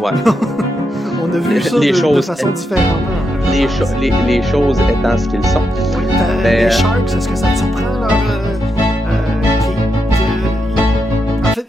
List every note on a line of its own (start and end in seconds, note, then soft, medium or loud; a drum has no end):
0.00 2.73 B4 medium
0.11 0.17 C#3 soft
0.11 2.77 G#3 medium
0.11 0.26 B3 soft
0.11 2.75 C#4 medium
0.11 2.77 F4 medium
0.11 0.26 F4 soft
0.27 0.34 C#3 soft
0.27 0.34 F3 soft
0.27 0.34 B3 soft
0.44 0.51 C#3 soft
0.44 0.51 G#3 soft
0.44 0.50 C#4 soft
0.61 0.67 C#3 soft
0.61 0.76 B3 soft
0.61 0.76 F4 soft
0.78 0.84 C#3 soft
0.78 0.84 F3 soft
0.78 0.84 B3 soft
0.94 1.01 C#3 soft
0.94 1.00 G#3 soft
0.94 1.01 C#4 soft
1.11 1.18 C#3 soft
1.11 1.26 B3 soft
1.11 1.26 F4 soft
1.28 1.34 C#3 soft
1.28 1.34 F3 soft
1.28 1.34 B3 soft
1.44 1.51 C#3 soft
1.44 1.59 B3 soft
1.44 1.59 F4 soft
1.60 1.67 C#3 soft
1.60 1.67 F3 soft
1.60 1.68 B3 soft
1.77 1.83 C#3 soft
1.77 1.85 G#3 soft
1.77 1.84 C#4 soft
1.93 2.00 C#3 soft
1.93 2.09 B3 soft
1.93 2.09 F4 soft
2.11 2.17 C#3 soft
2.11 2.17 F3 soft
2.11 2.17 B3 soft
2.44 2.51 C#3 soft
2.44 2.59 B3 soft
2.44 2.60 F4 soft
2.76 2.92 F#1 medium
2.76 8.12 F#1 medium
2.76 2.92 F#2 medium
2.76 8.06 A3 medium
2.76 3.08 A3 medium
2.76 8.06 C#4 medium
2.76 3.08 C#4 medium
2.76 2.92 C#4 medium
2.76 8.06 F#4 medium
2.76 2.92 A4 medium
2.76 8.06 C#5 medium
2.76 2.92 F#5 medium
2.76 taiko medium
2.76 impact medium
2.93 3.00 F#2 soft
2.93 3.00 C#4 soft
2.93 3.01 C#4 soft
2.93 3.00 A4 soft
3.10 3.17 F#1 soft
3.10 3.17 F#2 soft
3.10 3.17 C#4 soft
3.10 3.17 F#4 soft
3.10 3.17 C#5 soft
3.27 3.34 F#2 soft
3.27 3.34 C#4 soft
3.27 3.34 A4 soft
3.43 3.50 F#1 soft
3.43 3.51 F#2 soft
3.43 3.60 C#4 soft
3.43 3.59 A4 soft
3.43 3.59 F#5 medium
3.43 taiko medium
3.76 3.83 F#1 soft
3.76 3.84 F#2 soft
3.76 3.84 C#4 soft
3.76 3.84 F#4 soft
3.76 3.83 C#5 soft
3.93 4.00 F#2 soft
3.93 4.00 C#4 soft
3.93 4.00 A4 soft
4.10 4.17 F#1 medium
4.10 4.17 F#2 medium
4.10 4.34 A3 soft
4.10 4.33 C#4 soft
4.10 4.26 C#4 medium
4.10 4.25 A4 soft
4.10 4.26 F#5 soft
4.10 taiko medium
4.27 4.34 F#2 soft
4.27 4.33 C#4 soft
4.27 4.34 C#4 soft
4.27 4.34 A4 soft
4.44 4.50 F#1 soft
4.44 4.50 F#2 soft
4.44 4.50 C#4 soft
4.44 4.51 F#4 soft
4.44 4.51 C#5 soft
4.60 4.67 F#2 soft
4.60 4.66 C#4 soft
4.60 4.67 C#4 soft
4.60 4.68 A4 soft
4.76 4.83 F#1 medium
4.76 4.84 F#2 soft
4.76 4.92 C#4 medium
4.76 4.92 A4 soft
4.76 4.92 F#5 medium
4.76 taiko medium
4.94 5.01 F#2 soft
4.94 5.00 C#4 soft
4.94 5.00 A4 soft
5.10 5.17 F#1 soft
5.10 5.17 F#2 soft
5.10 5.17 C#4 soft
5.10 5.17 F#4 soft
5.10 5.16 C#5 soft
5.43 5.50 F#1 medium
5.43 5.51 F#2 medium
5.43 5.67 A3 soft
5.43 5.67 C#4 soft
5.43 5.60 C#4 medium
5.43 5.59 A4 soft
5.43 5.59 F#5 medium
5.43 taiko medium
5.59 5.67 F#2 soft
5.59 5.66 C#4 soft
5.59 5.68 C#4 soft
5.59 5.66 A4 soft
5.76 5.84 F#1 soft
5.76 5.84 F#2 soft
5.76 5.85 C#4 soft
5.76 5.83 F#4 soft
5.76 5.83 C#5 soft
5.92 6.00 F#2 soft
5.92 6.00 C#4 soft
5.92 6.02 C#4 soft
5.92 5.99 A4 soft
6.09 6.16 F#1 medium
6.09 6.17 F#2 medium
6.09 6.26 C#4 medium
6.09 6.25 A4 medium
6.09 6.25 F#5 medium
6.09 taiko medium
6.43 6.50 F#1 soft
6.43 6.51 F#2 soft
6.43 6.52 C#4 soft
6.43 6.50 F#4 soft
6.43 6.50 C#5 soft
6.59 6.67 F#2 soft
6.59 6.66 C#4 soft
6.59 6.68 C#4 soft
6.59 6.66 A4 soft
6.75 6.84 F#1 medium
6.75 6.84 F#2 medium
6.75 7.00 A3 soft
6.75 7.00 C#4 medium
6.75 6.93 C#4 medium
6.75 6.93 A4 medium
6.75 6.92 F#5 medium
6.75 taiko medium
6.92 7.01 F#2 soft
6.92 7.01 C#4 soft
6.92 6.99 A4 soft
7.08 7.17 F#1 soft
7.08 7.17 F#2 soft
7.08 7.18 C#4 soft
7.08 7.16 F#4 soft
7.08 7.15 C#5 soft
7.26 7.34 F#2 soft
7.26 7.33 C#4 soft
7.26 7.34 C#4 soft
7.26 7.32 A4 soft
7.42 7.50 F#1 medium
7.42 7.50 F#2 medium
7.42 7.59 C#4 medium
7.42 7.59 A4 medium
7.42 7.58 F#5 medium
7.42 taiko medium
7.59 7.66 F#2 soft
7.59 7.66 C#4 soft
7.59 7.67 C#4 soft
7.59 7.67 A4 soft
7.76 7.83 F#1 soft
7.76 7.83 F#2 soft
7.76 7.83 C#4 soft
7.76 7.83 F#4 medium
7.76 7.83 C#5 medium
8.09 8.17 A1 medium
8.09 11.54 A1 medium
8.09 8.16 A2 medium
8.09 11.54 A3 medium
8.09 8.34 A3 soft
8.09 11.54 C#4 medium
8.09 8.33 C#4 medium
8.09 8.26 C#4 medium
8.09 11.54 E4 medium
8.09 8.26 A4 medium
8.09 11.54 C#5 medium
8.09 8.25 E5 medium
8.09 taiko medium
8.26 8.33 A2 soft
8.26 8.34 C#4 soft
8.26 8.33 A4 soft
8.43 8.50 A1 soft
8.43 8.50 A2 soft
8.43 8.51 C#4 soft
8.43 8.49 E4 soft
8.43 8.51 C#5 soft
8.59 8.67 A2 soft
8.59 8.66 C#4 soft
8.59 8.67 C#4 soft
8.59 8.67 A4 soft
8.76 8.83 A1 medium
8.76 8.83 A2 medium
8.76 8.93 C#4 medium
8.76 8.92 A4 medium
8.76 8.92 E5 medium
8.76 taiko medium
9.10 9.17 A1 soft
9.10 9.17 A2 soft
9.10 9.18 C#4 soft
9.10 9.17 E4 soft
9.10 9.18 C#5 medium
9.26 9.33 A2 soft
9.26 9.33 C#4 medium
9.26 9.35 C#4 soft
9.26 9.33 A4 soft
9.43 9.50 A1 medium
9.43 9.50 A2 medium
9.43 9.66 A3 medium
9.43 9.66 C#4 medium
9.43 9.60 C#4 medium
9.43 9.59 A4 medium
9.43 9.59 E5 medium
9.43 taiko medium
9.59 9.66 A2 soft
9.59 9.67 C#4 medium
9.59 9.67 C#4 soft
9.59 9.67 A4 soft
9.75 9.83 A1 soft
9.75 9.82 A2 medium
9.75 9.85 C#4 medium
9.75 9.84 E4 soft
9.75 9.84 C#5 medium
9.93 10.00 A2 medium
9.93 10.00 C#4 soft
9.93 10.02 C#4 medium
9.93 10.00 A4 medium
10.09 10.16 A1 medium
10.09 10.16 A2 medium
10.09 10.26 C#4 medium
10.09 10.26 A4 medium
10.09 10.26 E5 medium
10.09 taiko medium
10.26 10.33 A2 medium
10.26 10.33 C#4 medium
10.26 10.34 C#4 medium
10.26 10.34 A4 medium
10.43 10.50 A1 medium
10.43 10.50 A2 medium
10.43 10.51 C#4 medium
10.43 10.51 E4 medium
10.43 10.51 C#5 medium
10.76 10.83 A1 medium
10.76 10.83 A2 medium
10.76 11.00 A3 medium
10.76 11.00 C#4 medium
10.76 10.93 C#4 medium
10.76 10.92 A4 medium
10.76 10.92 E5 medium
10.76 taiko medium
10.94 11.00 A2 medium
10.94 11.00 C#4 soft
10.94 11.01 C#4 soft
10.94 11.00 A4 soft
11.09 11.16 A1 medium
11.09 11.17 A2 medium
11.09 11.18 C#4 soft
11.09 11.17 E4 soft
11.09 11.17 C#5 medium
11.27 11.34 A2 medium
11.27 11.34 C#4 medium
11.27 11.34 A4 medium
11.43 11.49 A1 medium
11.43 11.51 A2 medium
11.43 11.54 C#4 medium
11.43 11.54 A4 medium
11.43 11.54 E5 medium
11.43 taiko medium